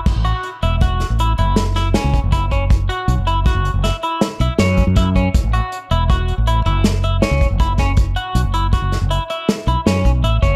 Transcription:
<<
  \new Staff \with { instrumentName = "Clean electric guitar" } { \time 7/4 \key fis \minor \tempo 4 = 159 r8 fis'4 e'8 fis'4 e'8 e'4 e'8 cis'4 e'8 cis'8 | r8 fis'4 e'8 fis'4 e'8 e'4 e'8 cis'4 e'8 cis'8 | r8 fis'4 e'8 fis'4 e'8 e'4 e'8 cis'4 e'8 cis'8 | r8 fis'4 e'8 fis'4 e'8 e'4 e'8 cis'4 e'8 cis'8 | }
  \new Staff \with { instrumentName = "Fretless electric bass" } { \clef bass \time 7/4 \key fis \minor fis,,16 a,,8 r8. e,,4~ e,,16 a,,8. fis,,4.~ fis,,16 cis,16 e,,16 fis,,4~ fis,,16~ | fis,,8. r16 b,,16 fis,,4 fis,,8 fis,,8 r4 r16 b,,16 r16 fis,8. fis,4~ fis,16 | fis,,16 a,,8 r8. e,,4~ e,,16 a,,8. fis,,4.~ fis,,16 cis,16 e,,16 fis,,4~ fis,,16~ | fis,,8. r16 b,,16 fis,,4 fis,,8 fis,,8 r4 r16 b,,16 r16 fis,8 b,,8 a,,8 fis,,8 | }
  \new DrumStaff \with { instrumentName = "Drums" } \drummode { \time 7/4 <cymc bd>8 hh8 hh8 hh8 <hh bd>8 <hh sn>8 hh8 hh8 <hh sn>8 <hh sn>8 <hh sn>8 <hh bd>8 <hh bd>8 <hh bd>8 | <hh bd>8 hh8 hh8 hh8 <hh bd>8 hh8 <hh sn>8 hh8 <hh sn>8 hh8 <hh sn>8 <hh bd>8 <hh bd>8 <hh bd>8 | <hh bd>8 hh8 hh8 hh8 <hh bd>8 hh8 hh8 hh8 <hh sn>8 hh8 <hh sn>8 <hh bd>8 <hh bd>8 <hh bd sn>8 | <hh bd>8 hh8 hh8 hh8 <hh bd>8 <hh sn>8 hh8 hh8 <hh sn>8 hh8 <hh sn>8 <hh bd>8 hh8 <hh bd>8 | }
>>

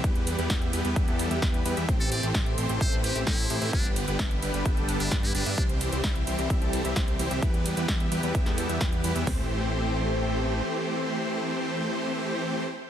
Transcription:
<<
  \new Staff \with { instrumentName = "Muted trumpet" } { \time 4/4 \key a \minor \tempo 4 = 130 r1 | r16 a'16 d''16 r4 r16 c''16 r16 g'16 r16 e'4 | d'16 r2 r8 d'16 r16 e'16 d'8 | r1 |
r1 | r1 | r1 | }
  \new Staff \with { instrumentName = "Analog synth pad" } { \time 4/4 \key a \minor <e b g'>1 | <a c''>1 | <g d' b'>1 | <c g e'>1 |
<e b g'>1 | <a g' c''>1~ | <a g' c''>1 | }
  \new Staff \with { instrumentName = "Supersaw synth" } { \time 4/4 \key a \minor <g b g' b'>8. <e g b g' b'>16 <e g b>8 <e g b g' b'>16 <e g b g' b'>16 <e g b g' e''>16 <e g b g' a'>8 <e g b g' e''>16 <e g b b'>8 <e g b g' b'>16 <e g b g' e''>16 | <e a c' g' c''>8. <e a c' g' c''>16 <e a e''>8 <e a c' g' c''>16 <e a c' g' c''>16 <e a c' g' e''>16 <e a c' g' b'>8 <e a c' g' e''>16 <e c' c''>8 <e a c' g' c''>16 <e a c' g' e''>16 | <d g b g' b'>8. <d g b g' b'>16 e''8 <d g b g' b'>16 <d g b g' b'>16 <d g g' e''>16 <d g b g' a'>8 <d g b g' e''>16 <g b g' b'>8 <d g b g' b'>16 <d g b g' e''>16 | <e g c' g' c''>8. <e g c' g' c''>16 <e g c'>8 <e g c' g' c''>16 <e g c' g' c''>16 <e g c' g' e''>16 <e g c' g' a'>8 <e g c' g' e''>16 <e g c' c''>8 <e g c' g' c''>16 <e g c' g' e''>16 |
<e g b g' b'>8. <e g b g' b'>16 r8 <e g b g' b'>16 <e g b g' b'>16 <e g g'>16 <e g b g' a'>8 <e g b g' e''>16 r8 <e g b g' b'>16 <e g b g' e''>16 | <e c' c''>1~ | <e c' c''>1 | }
  \new Staff \with { instrumentName = "Analog synth bass" } { \clef bass \time 4/4 \key a \minor e,8. e,16 e,8 e,16 e,16 e,16 e,8 e,16 e,8 e,16 e,16 | a,,8. a,,16 a,,8 a,,16 a,,16 a,,16 a,,8 a,,16 a,8 a,16 a,16 | g,,8. g,,16 g,,8 g,,16 g,,16 g,,16 g,,8 g,,16 g,8 g,,16 g,16 | c,8. c,16 c,8 c,16 c,16 c,16 c,8 c,16 c,8 c,16 c,16 |
e,8. e,16 e,8 e,16 e,16 e,16 e,8 e,16 e,8 e,16 e,16 | a,,2. r4 | r1 | }
  \new DrumStaff \with { instrumentName = "Drums" } \drummode { \time 4/4 <hh bd>16 hh16 <hho cymr>16 hh16 <hh bd sn>16 hh16 <hho cymr>16 hh16 <hh bd>16 hh16 <hho cymr>16 hh16 <hh bd sn>16 hh16 <hho cymr>16 hh16 | <hh bd>16 hh16 <hho cymr>16 hh16 <hh bd sn>16 hh16 <hho cymr>16 hh16 <hh bd>16 hh16 <hho cymr>16 hh16 <hh bd sn>16 hh16 <hho cymr>16 hh16 | <hh bd>16 hh16 <hho cymr>16 hh16 <hh bd sn>16 hh16 <hho cymr>16 hh16 <hh bd>16 hh16 <hho cymr>16 hh16 <hh bd sn>16 hh16 <hho cymr>16 hh16 | <hh bd>16 hh16 <hho cymr>16 hh16 <hh bd sn>16 hh16 <hho cymr>16 hh16 <hh bd>16 hh16 <hho cymr>16 hh16 <hh bd sn>16 hh16 <hho cymr>16 hh16 |
<hh bd>16 hh16 <hho cymr>16 hh16 <hh bd sn>16 hh16 <hho cymr>16 hh16 <hh bd>16 <hh sn>16 <hho cymr>16 hh16 <hh bd sn>16 hh16 <hho cymr>16 hh16 | <hho bd tomfh>4 r4 r4 r4 | r4 r4 r4 r4 | }
>>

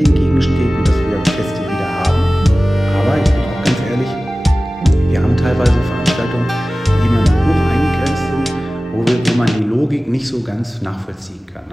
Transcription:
<<
  \new Staff \with { instrumentName = "Analog synth pad" } { \time 6/8 \key f \mixolydian \tempo 4. = 50 << { <ees'' a''>2. | <f'' g''>2. | <ees'' a''>2.~ | <ees'' a''>2. | } \\ { g'2. | g'2.~ | g'2.~ | g'2. | } >> }
  \new Staff \with { instrumentName = "Horn section" } { \time 6/8 \key f \mixolydian <c' ees' a'>2~ <c' ees' a'>8 r8 | <f' g' bes'>2~ <f' g' bes'>8 r8 | <g' a' c''>2.~ | <g' a' c''>2~ <g' a' c''>8 r8 | }
  \new Staff \with { instrumentName = "Tenor saxophone" } { \time 6/8 \key f \mixolydian r4. ees'8 g'8 a'8 | d'2 r4 | r4. ees'8 g'16 bes'16 a'8 | g'2 r4 | }
  \new Staff \with { instrumentName = "Tine electric piano" } { \time 6/8 \key f \mixolydian << { r2. | r2 f''16 g''16 a''8 | r2. | r2. | } \\ { <f c' ees' g' a'>2. | <g d' f' a' bes'>2. | <f c' ees' g' a'>2. | <f c' ees' g' a'>2. | } >> }
  \new Staff \with { instrumentName = "Fingered electric bass" } { \clef bass \time 6/8 \key f \mixolydian f,,2~ f,,8 f,,8 | g,,2. | f,,2~ f,,8 g,,8 | f,,2. | }
  \new DrumStaff \with { instrumentName = "Drums" } \drummode { \time 6/8 <hh bd>4 <hh bd>8 <hh sn>4 hh8 | <hh bd>4 <hh bd>8 <hh sn>4 <hh bd>8 | <hh bd>4 <hh bd>8 <hh sn>4 hh8 | <hh bd>4 hh8 hh8. sn16 <hh sn>16 sn16 | }
>>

